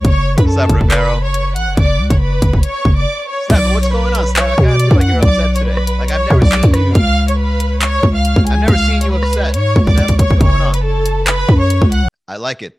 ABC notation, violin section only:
X:1
M:4/4
L:1/16
Q:1/4=139
K:F#m
V:1 name="Violin section"
[cc']3 [Bb] [Aa]4 [Bb]3 [cc']3 [ff']2 | [dd']3 [cc'] [Bb]4 [cc']3 [dd']3 [cc']2 | [dd']3 [cc'] [Bb]4 [cc']3 [dd']3 [ff']2 | [dd']3 [cc'] [Bb]4 [cc']3 [dd']3 [Bb]2 |
[^e^e']3 [cc'] [Bb]4 [cc']3 [ee']3 [Gg]2 | [^e^e']3 [cc'] [Bb]4 [cc']3 [dd']3 [cc']2 | [cc']3 [Bb] [Aa]4 [Bb]3 [cc']3 [ff']2 |]